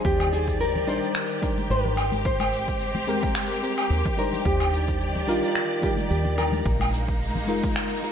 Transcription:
Already playing: fm electric piano G3 D4 D#4 C5
0.05 fingered electric bass D#2, string section D#3 G4 D5, nylon-string guitar G4, kick, cabasa
0.20 low woodblock
0.33 nylon-string guitar G#4, cabasa
0.48 kick, cabasa
0.60 nylon-string guitar A#4, cabasa
0.75 low conga
0.87 fingered electric bass A#1, fm electric piano G3 D4 D#4 A#4, nylon-string guitar C5, cabasa
1.03 cabasa
1.15 finger snap, cabasa
1.42 fm electric piano G3 D4 D#4 A#4, kick, cabasa
1.58 high conga, cabasa
1.70 fingered electric bass G#1, nylon-string guitar A#4, cabasa
1.85 low conga
1.97 string section G#3 C4, cabasa, low woodblock
2.12 high conga, low conga, cabasa
2.25 nylon-string guitar C5, kick, cabasa
2.40 high conga, low woodblock
2.53 cabasa
2.68 kick, cabasa
2.80 cabasa
2.95 high conga, low conga
3.07 fingered electric bass D#2, fm electric piano G#3 C4 G4 A#4, cabasa
3.23 kick, cabasa
3.35 finger snap, cabasa
3.62 fm electric piano G#3 C4 G4 A#4, cabasa
3.78 cabasa, low woodblock
3.90 fingered electric bass D#2, cabasa
4.05 kick, low conga
4.16 fm electric piano G3 D4 D#4 C5, nylon-string guitar A#4, cabasa
4.33 low conga, cabasa
4.45 fingered electric bass D#2, string section D#3 D5, nylon-string guitar G4, kick, cabasa
4.60 low woodblock
4.73 cabasa
4.88 kick, cabasa
5.00 cabasa
5.15 low conga
5.27 fingered electric bass A#1, fm electric piano G3 D4 D#4 A#4, nylon-string guitar F4, cabasa
5.43 cabasa
5.55 finger snap, cabasa
5.81 fm electric piano G3 D4 D#4 A#4, nylon-string guitar G4, kick, cabasa
5.97 high conga, cabasa
6.10 fingered electric bass D#2, nylon-string guitar G4, cabasa
6.25 low conga
6.38 nylon-string guitar A#4, cabasa, low woodblock
6.52 high conga, low conga, cabasa
6.65 fingered electric bass A#1, string section G#3 A#3 D#4, kick, cabasa
6.80 high conga, low woodblock
6.93 cabasa
7.08 kick, cabasa
7.21 cabasa
7.36 high conga, low conga
7.47 fingered electric bass F1, fm electric piano G#3 D#4 F4 A#4, cabasa
7.63 kick, cabasa
7.76 finger snap, cabasa
8.03 fm electric piano G#3 D#4 F4 A#4, cabasa

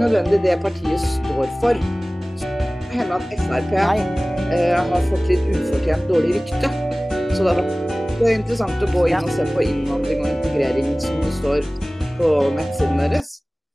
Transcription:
Already playing: upright bass G2, nylon-string guitar G2 A#3 E4 A4, vibraphone C5 D5 E5
0.06 kick, cross-stick, snare
0.25 upright bass F2, nylon-string guitar F3 A3 E4 G4, vibraphone E5, kick, snare
0.46 snare
0.64 cross-stick, snare
0.84 upright bass C2, nylon-string guitar A3 E4 G4, kick, snare
1.03 upright bass C2, nylon-string guitar C3, kick, cross-stick, snare
1.22 upright bass C2, nylon-string guitar A3 E4 G4, snare
1.42 snare
1.62 nylon-string guitar C4 E4 A4, kick, snare
1.81 upright bass F#2, nylon-string guitar F#3, kick, cross-stick, snare
2.01 snare
2.21 vibraphone E5, snare
2.40 upright bass C2, nylon-string guitar A3 D#4 F#4, vibraphone D5, kick, snare
2.60 upright bass B1, nylon-string guitar B2, kick, cross-stick, snare
2.80 upright bass F#2, snare
2.99 nylon-string guitar A3 D#4 F#4, snare
3.19 vibraphone F#5, kick, cross-stick, snare
3.38 upright bass E2, nylon-string guitar E3 G3 D4 F#4, vibraphone G5, kick, snare, shaker
3.57 vibraphone F#5, snare, shaker
3.77 vibraphone E5, cross-stick, snare
3.97 upright bass B1, nylon-string guitar G3 D4 F#4, vibraphone C#5, kick, snare, shaker
4.17 upright bass B1, nylon-string guitar B2, vibraphone D5, kick, cross-stick, snare, shaker
4.36 upright bass B1, nylon-string guitar G3 D4 F#4, snare, shaker
4.56 snare, shaker
4.76 nylon-string guitar G3 B3 E4, vibraphone A4, kick, snare, shaker
4.95 upright bass C#2, nylon-string guitar C#3, vibraphone G4, kick, cross-stick, snare, shaker
5.14 vibraphone A4, snare, shaker
5.33 vibraphone B4, snare, shaker
5.53 upright bass G2, nylon-string guitar A#3 D4 E4, vibraphone C5, kick, snare, shaker
5.72 upright bass C2, nylon-string guitar C3, kick, cross-stick, snare, shaker
5.92 upright bass G2, snare, shaker
6.13 nylon-string guitar A#3 D4 E4, snare
6.31 vibraphone F5, kick, cross-stick, snare, shaker
6.50 upright bass B1, nylon-string guitar B2 A3 D4 F#4, vibraphone F#5, kick, snare, shaker
6.71 vibraphone D5, snare, shaker
6.91 vibraphone B4, cross-stick, snare
7.10 upright bass F#2, nylon-string guitar A3 D4 F#4, vibraphone F#4, kick, snare, shaker
7.30 upright bass F#2, nylon-string guitar F#3, vibraphone E4, kick, cross-stick, snare, shaker
7.49 upright bass F#2, nylon-string guitar A3 D4 F#4, vibraphone A4, snare, shaker
7.69 snare, shaker
7.88 nylon-string guitar C4 G4 B4, kick, snare, shaker
8.08 upright bass A1, nylon-string guitar A3, kick, cross-stick, snare, shaker
8.28 snare, shaker
8.48 snare, shaker
8.67 upright bass C2, nylon-string guitar C4 F#4 B4, kick, snare, shaker
8.87 upright bass D2, nylon-string guitar D3, kick, cross-stick, snare, shaker
9.06 upright bass A1, vibraphone E4, snare, shaker
9.26 nylon-string guitar C4 F#4 B4, vibraphone A4, snare, shaker
9.45 vibraphone C5, kick, cross-stick, snare, shaker
9.65 upright bass G1, nylon-string guitar G3 B3 E4 A4, vibraphone B4, kick, snare, shaker
9.84 vibraphone C5, snare, shaker
10.04 vibraphone D5, cross-stick, snare, shaker
10.23 upright bass D2, nylon-string guitar B3 E4 A4, vibraphone E5, kick, snare, shaker
10.43 upright bass D2, nylon-string guitar D3, kick, cross-stick, snare, shaker
10.62 upright bass D2, nylon-string guitar B3 E4 A4, snare, shaker
10.82 snare, shaker
11.02 nylon-string guitar C4 E4 A4, kick, snare, shaker
11.22 upright bass F#1, nylon-string guitar F#3, kick, cross-stick, snare, shaker
11.41 snare, shaker
11.61 snare, shaker
11.81 upright bass F#2, nylon-string guitar A3 D#4, kick, snare, shaker
12.00 upright bass B1, nylon-string guitar B2, kick, cross-stick, snare, shaker
12.20 upright bass F#2, vibraphone C5, snare, shaker
12.40 nylon-string guitar A3 C4 D#4, vibraphone D#5, snare
12.59 vibraphone F#5, kick, cross-stick, snare, shaker
12.78 upright bass E2, nylon-string guitar E3 B3 D4 G4, vibraphone G5, kick, snare, shaker
12.98 vibraphone E5, snare, shaker

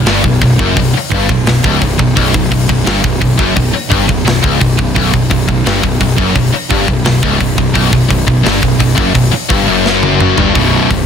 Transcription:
0.06 picked electric bass G1, distorted electric guitar G2, snare, open hi-hat
0.24 picked electric bass B0, distorted electric guitar B1, kick
0.41 picked electric bass B0, distorted electric guitar B1, kick, open hi-hat
0.59 picked electric bass F#1, distorted electric guitar F#2, kick
0.77 picked electric bass B0, distorted electric guitar B1, kick, open hi-hat
0.93 muted distorted electric guitar stroke, muted picked electric bass stroke
0.97 muted distorted electric guitar stroke
1.10 picked electric bass G1, distorted electric guitar G2, kick, open hi-hat
1.14 distorted electric guitar G2
1.29 picked electric bass B0, distorted electric guitar B1, kick
1.46 picked electric bass B0, distorted electric guitar B1, snare, open hi-hat
1.64 picked electric bass C#1, distorted electric guitar C#2, kick
1.81 picked electric bass B0, distorted electric guitar B1, kick, open hi-hat
1.99 picked electric bass B0, distorted electric guitar B1, kick
2.16 picked electric bass B0, distorted electric guitar B1, kick, open hi-hat
2.34 picked electric bass B0, distorted electric guitar B1, kick
2.51 picked electric bass B0, distorted electric guitar B1, kick, open hi-hat
2.69 picked electric bass B0, distorted electric guitar B1, kick
2.86 picked electric bass G1, distorted electric guitar G2, snare, open hi-hat
3.04 picked electric bass B0, distorted electric guitar B1, kick
3.21 picked electric bass B0, distorted electric guitar B1, kick, open hi-hat
3.39 picked electric bass F#1, distorted electric guitar F#2, kick
3.55 picked electric bass B0, distorted electric guitar B1, kick, open hi-hat
3.74 muted distorted electric guitar stroke, muted picked electric bass stroke
3.90 picked electric bass G1, distorted electric guitar G2, kick
4.08 picked electric bass B0, distorted electric guitar B1, kick
4.26 picked electric bass B0, distorted electric guitar B1, snare, open hi-hat
4.43 picked electric bass C#1, distorted electric guitar C#2, kick
4.60 picked electric bass B0, distorted electric guitar B1, kick, open hi-hat
4.78 picked electric bass B0, distorted electric guitar B1, kick
4.96 picked electric bass B0, distorted electric guitar B1, kick, open hi-hat
5.13 picked electric bass B0, distorted electric guitar B1, kick
5.30 picked electric bass B0, distorted electric guitar B1, kick, open hi-hat
5.48 picked electric bass B0, distorted electric guitar B1, kick
5.66 picked electric bass G1, distorted electric guitar G2, snare, open hi-hat
5.83 picked electric bass B0, distorted electric guitar B1, kick
6.00 picked electric bass B0, distorted electric guitar B1, kick, open hi-hat
6.17 picked electric bass F#1, distorted electric guitar F#2, kick
6.35 picked electric bass B0, distorted electric guitar B1, kick, open hi-hat
6.53 muted picked electric bass stroke, muted distorted electric guitar stroke
6.70 picked electric bass G1, distorted electric guitar G2, kick
6.88 picked electric bass B0, distorted electric guitar B1, kick
7.05 picked electric bass B0, distorted electric guitar B1, snare, open hi-hat
7.23 picked electric bass C#1, distorted electric guitar C#2, kick
7.40 picked electric bass B0, distorted electric guitar B1, kick, open hi-hat
7.58 picked electric bass B0, distorted electric guitar B1, kick
7.74 picked electric bass B0, distorted electric guitar B1, kick, open hi-hat
7.92 picked electric bass B0, distorted electric guitar B1, kick
8.08 picked electric bass B0, distorted electric guitar B1, kick, open hi-hat
8.27 picked electric bass B0, distorted electric guitar B1, kick
8.43 picked electric bass G1, distorted electric guitar G2, snare, open hi-hat
8.62 picked electric bass B0, distorted electric guitar B1, kick
8.79 picked electric bass B0, distorted electric guitar B1, kick, open hi-hat
8.96 picked electric bass F#1, distorted electric guitar F#2, kick
9.14 picked electric bass B0, distorted electric guitar B1, kick, open hi-hat
9.31 muted distorted electric guitar stroke, muted picked electric bass stroke
9.49 picked electric bass G1, distorted electric guitar G2, kick, open hi-hat
9.68 picked electric bass F#1, distorted electric guitar F#2
9.86 snare
10.03 high tom
10.20 mid tom
10.37 picked electric bass G1, distorted electric guitar G2, floor tom
10.55 picked electric bass B0, distorted electric guitar B1 F#2 B2, kick, open hi-hat
10.91 picked electric bass B0, distorted electric guitar B1 F#2, kick, open hi-hat

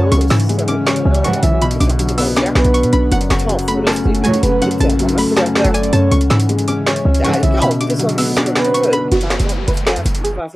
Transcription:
Already playing: 808-style bass F#2, felt piano F#2 C#3 F#3 A3 C#4, ambient pad C#4, soft synth lead C#5
0.12 808-style bass C#2, felt piano C#3, synth pluck C#6, closed hi-hat
0.21 closed hi-hat
0.30 808-style bass G#2, felt piano E3, synth pluck E6, finger snap, snare, closed hi-hat
0.40 closed hi-hat
0.49 felt piano G#3, closed hi-hat
0.59 closed hi-hat
0.68 felt piano C#4, synth pluck D6, closed hi-hat
0.86 felt piano C#5, synth pluck C#6, finger snap, snare, closed hi-hat
0.96 closed hi-hat
1.05 808-style bass C#2, felt piano C#4
1.14 closed hi-hat
1.24 string section C#2 G#2 E3, soft synth lead F#5, synth pluck C#6, closed hi-hat
1.33 closed hi-hat
1.43 808-style bass B1, felt piano E3, soft synth lead E5, closed hi-hat
1.62 felt piano B2, ambient pad F#5, synth pluck B5, closed hi-hat
1.71 closed hi-hat
1.80 808-style bass B1, felt piano D3, synth pluck D6, closed hi-hat
1.90 closed hi-hat
1.99 felt piano F#3, closed hi-hat
2.09 closed hi-hat
2.18 felt piano B3, synth pluck E6, open hi-hat
2.36 felt piano D4, synth pluck D6, finger snap, snare
2.46 closed hi-hat
2.55 808-style bass B1, felt piano B3, soft synth lead B4, finger snap, snare
2.65 808-style bass B1, closed hi-hat
2.74 synth pluck C#6, closed hi-hat
2.83 808-style bass B2, closed hi-hat
2.93 808-style bass B1, felt piano D3, synth pluck B5, closed hi-hat
3.12 808-style bass F#1, felt piano F#2, ambient pad F#3 C#4 A4, synth pluck F#5, closed hi-hat
3.21 closed hi-hat
3.30 808-style bass F#1, felt piano C#3, synth pluck C#6, finger snap, snare, closed hi-hat
3.40 closed hi-hat
3.49 felt piano F#3, closed hi-hat
3.59 closed hi-hat
3.68 felt piano A3, synth pluck B5, closed hi-hat
3.86 felt piano C#4, synth pluck A5, finger snap, snare, closed hi-hat
3.96 closed hi-hat
4.05 808-style bass F#1, felt piano A3
4.15 closed hi-hat
4.24 string section C#2 A2 F#3, soft synth lead C#5, synth pluck G#5, closed hi-hat
4.34 closed hi-hat
4.43 808-style bass F#1, felt piano C#3, soft synth lead B4, closed hi-hat
4.61 felt piano F#2, synth pluck F#5, closed hi-hat
4.71 closed hi-hat
4.80 808-style bass A1, felt piano C#3, synth pluck A5, closed hi-hat
4.90 closed hi-hat
4.99 felt piano F#3, closed hi-hat
5.09 closed hi-hat
5.18 felt piano A3, synth pluck B5, open hi-hat
5.37 felt piano C#4, synth pluck A5, finger snap, snare, closed hi-hat
5.46 closed hi-hat
5.55 felt piano A3, soft synth lead A4, finger snap, snare
5.65 808-style bass F#1, closed hi-hat
5.74 soft synth lead D5, synth pluck G#5, closed hi-hat
5.83 closed hi-hat
5.93 808-style bass F#2, felt piano C#3, soft synth lead C#5, synth pluck A5, closed hi-hat
6.11 808-style bass C#2, felt piano C#3, synth pluck C#6, closed hi-hat
6.21 closed hi-hat
6.30 808-style bass G#2, felt piano E3, synth pluck E6, finger snap, snare, closed hi-hat
6.40 closed hi-hat
6.49 felt piano G#3, closed hi-hat
6.59 closed hi-hat
6.68 felt piano C#4, synth pluck D6, closed hi-hat
6.87 felt piano C#5, synth pluck C#6, finger snap, snare, closed hi-hat
6.96 closed hi-hat
7.05 808-style bass C#2, felt piano C#4
7.15 closed hi-hat
7.24 string section C#2 G#2 E3, soft synth lead F#5, synth pluck C#6, closed hi-hat
7.33 closed hi-hat
7.43 808-style bass B1, felt piano E3, soft synth lead E5, closed hi-hat
7.62 felt piano B2, synth pluck B5, closed hi-hat
7.71 closed hi-hat
7.80 felt piano D3, synth pluck D6, closed hi-hat
7.90 closed hi-hat
7.99 felt piano F#3, closed hi-hat
8.09 closed hi-hat
8.18 felt piano B3, synth pluck E6, open hi-hat
8.36 felt piano D4, synth pluck D6, finger snap, snare
8.46 closed hi-hat
8.55 felt piano B3, soft synth lead B4, finger snap, snare
8.65 closed hi-hat
8.74 synth pluck C#6, closed hi-hat
8.84 closed hi-hat
8.93 felt piano D3, synth pluck B5, closed hi-hat
9.12 808-style bass F#1, synth pluck F#4, closed hi-hat, downlifter
9.21 closed hi-hat
9.30 synth pluck C#5, finger snap, snare, closed hi-hat
9.40 808-style bass F#1, closed hi-hat
9.49 closed hi-hat
9.68 808-style bass F#1, synth pluck B4, closed hi-hat
9.77 closed hi-hat
9.87 synth pluck A4, finger snap, snare, closed hi-hat
9.96 808-style bass F#2, closed hi-hat
10.05 808-style bass F#1, closed hi-hat
10.15 closed hi-hat
10.24 synth pluck G#4, closed hi-hat

